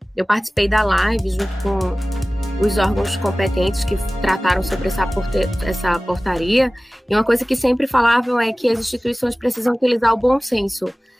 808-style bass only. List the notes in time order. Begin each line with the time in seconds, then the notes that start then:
0.57 A#1
1.19 A#1
1.81 A#1
2.22 A#1
2.84 F2
3.47 A#1
3.68 A#1
3.88 D#1
4.50 D#1
5.12 D#1
5.43 A#2
5.53 D#1
6.15 D#1
6.78 D#1
6.99 D#1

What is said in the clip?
eu participei da live junto com os órgãos competentes que trataram sobre essa, porte, essa portaria, e uma coisa que sempre falavam é que as instituições precisam utilizar o bom senso.